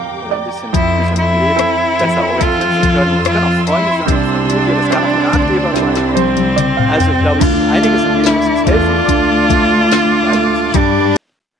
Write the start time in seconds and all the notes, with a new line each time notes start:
Already playing: F2 G3 F4 G4 A#4 F5 G5 A#5 D6
0.31 D5
0.73 F2 F3 E4 A4 C6 E6, kick, closed hi-hat
1.16 E4, closed hi-hat
1.56 C4 E4 A4, cross-stick, closed hi-hat
1.99 F2, closed hi-hat
2.39 F2 F4 A4 E5, kick, closed hi-hat
2.61 closed hi-hat
2.83 kick, closed hi-hat
3.25 F4, cross-stick, closed hi-hat
3.67 E4, cross-stick, closed hi-hat
4.06 C2 C3 G4 D5, kick, closed hi-hat
4.10 D4
4.50 closed hi-hat
4.90 C4 D4 E4, cross-stick, closed hi-hat
5.33 D2, kick, closed hi-hat
5.73 C2 C4 D4 E4, snare, closed hi-hat
5.95 snare, closed hi-hat
6.15 C4 C5, closed hi-hat, high tom
6.37 closed hi-hat, high tom
6.56 D5, closed hi-hat, mid tom
6.77 F5, mid tom
6.98 G5, closed hi-hat, floor tom
7.21 floor tom
7.39 D2 D3 D4 F4 D5 A5 D6, kick, closed hi-hat, crash
7.82 A3, closed hi-hat
8.04 D2
8.24 D3 E4, snare, closed hi-hat, tambourine
8.66 E2 A3 F4, kick, closed hi-hat
9.08 D2 D3, kick, closed hi-hat
9.50 A3, kick, closed hi-hat
9.91 D3, snare, closed hi-hat, tambourine
10.32 A3, snare, closed hi-hat
10.73 G2 G3 D4 G4 D5 B5, kick, closed hi-hat